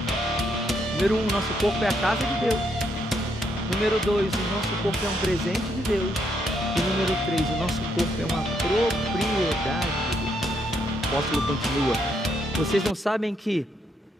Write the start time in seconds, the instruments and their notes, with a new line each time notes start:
0.07 picked electric bass D1, distorted electric guitar D2 A2 D3, lead electric guitar D5 F5, kick, ride
0.38 distorted electric guitar D2 A2, lead electric guitar F4 D5, kick, ride
0.53 distorted electric guitar D2 A2
0.68 picked electric bass D1, distorted electric guitar D2 A2, lead electric guitar D5, kick, snare, ride
0.99 picked electric bass D1, distorted electric guitar D2 A2, kick, ride
1.14 distorted electric guitar D2 A2
1.28 picked electric bass D1, distorted electric guitar D2 A2 D3, kick, ride
1.59 picked electric bass D1, distorted electric guitar D2 A2, lead electric guitar D5 F5, kick, ride
1.75 distorted electric guitar D2 A2
1.90 picked electric bass C2, distorted electric guitar D2 A2 D3, lead electric guitar F4 D5, kick, snare, ride
2.20 distorted electric guitar D2 A2 D3, lead electric guitar F5, kick, ride
2.36 distorted electric guitar D2 A2
2.51 picked electric bass D1, distorted electric guitar D2 A2, kick, ride
2.81 distorted electric guitar D2 A2, kick, ride
2.96 distorted electric guitar D2 A2
3.11 picked electric bass D1, distorted electric guitar D2 A2, kick, snare, ride
3.42 picked electric bass D1, distorted electric guitar D2 A2, kick, ride
3.57 distorted electric guitar D2 A2
3.72 picked electric bass D1, distorted electric guitar D2 A2 D3, kick, ride
4.03 picked electric bass D1, distorted electric guitar D2 A2, kick, ride
4.18 distorted electric guitar D2 A2
4.32 picked electric bass G#1, distorted electric guitar G#2 D#3 G#3, kick, snare, ride
4.62 picked electric bass A1, distorted electric guitar A2 E3 A3, kick, ride
4.78 distorted electric guitar A2 E3
4.93 picked electric bass D1, distorted electric guitar D2 A2 D3, kick, crash
5.24 distorted electric guitar D2 A2, kick, ride
5.40 distorted electric guitar D2 A2
5.55 picked electric bass D1, distorted electric guitar D2 A2, kick, snare, ride
5.85 picked electric bass D1, distorted electric guitar D2 A2, kick, ride
6.02 distorted electric guitar D2 A2
6.16 picked electric bass D1, distorted electric guitar D2 A2 D3, kick, ride
6.46 picked electric bass D1, distorted electric guitar D2 A2, lead electric guitar D5 F5, kick, ride
6.61 distorted electric guitar D2 A2
6.76 picked electric bass C2, distorted electric guitar D2 A2 D3, lead electric guitar F4 D5, kick, snare, ride
7.07 distorted electric guitar D2 A2 D3, lead electric guitar F5, kick, ride
7.22 distorted electric guitar D2 A2
7.37 picked electric bass D1, distorted electric guitar D2 A2, kick, ride
7.68 distorted electric guitar D2 A2, kick, ride
7.83 distorted electric guitar D2 A2
7.98 picked electric bass D1, distorted electric guitar D2 A2, kick, snare, ride
8.29 picked electric bass D1, distorted electric guitar D2 A2, lead electric guitar G5, kick, ride
8.45 distorted electric guitar D2 A2, lead electric guitar D5
8.59 picked electric bass D1, distorted electric guitar D2 A2 D3, lead electric guitar G5, kick, ride
8.76 lead electric guitar G5
8.90 picked electric bass D1, distorted electric guitar D2 A2, lead electric guitar D5, kick, ride
9.05 distorted electric guitar D2 A2, lead electric guitar G5
9.20 picked electric bass C2, distorted electric guitar D2 A2 D3, lead electric guitar G5, kick, snare, ride
9.37 lead electric guitar D5
9.50 picked electric bass D#1, distorted electric guitar D#2 A#2 D#3, lead electric guitar G5, kick, ride
9.66 distorted electric guitar D#2 A#2
9.81 picked electric bass D1, distorted electric guitar D2 A2 D3, lead electric guitar A5, kick, ride
10.12 distorted electric guitar D2 A2, kick, ride
10.27 distorted electric guitar D2 A2
10.42 picked electric bass D1, distorted electric guitar D2 A2, kick, snare, ride
10.73 picked electric bass D1, distorted electric guitar D2 A2, kick, ride
10.88 distorted electric guitar D2 A2
11.03 picked electric bass D1, distorted electric guitar D2 A2 D3, kick, ride
11.33 picked electric bass D1, distorted electric guitar D2 A2, lead electric guitar D6, kick, ride
11.48 distorted electric guitar D2 A2, lead electric guitar C6
11.62 picked electric bass C2, distorted electric guitar D2 A2 D3, lead electric guitar A5, kick, snare, ride
11.81 lead electric guitar G5
11.93 distorted electric guitar D2 A2 D3, kick, ride
11.98 lead electric guitar F5
12.08 distorted electric guitar D2 A2, lead electric guitar D5
12.23 picked electric bass D1, distorted electric guitar D2 A2, lead electric guitar C5, kick, ride
12.42 lead electric guitar A4
12.54 distorted electric guitar D2 A2, lead electric guitar G4, kick, ride
12.69 distorted electric guitar D2 A2, lead electric guitar F4
12.84 picked electric bass D1, distorted electric guitar D2 A2, lead electric guitar D4, kick, snare, ride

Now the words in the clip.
Número um, nosso corpo é a casa de Deus. Número dois, o nosso corpo é um presente de Deus. E número três, o nosso corpo é uma propriedade de Deus. O apóstolo continua: Vocês não sabem que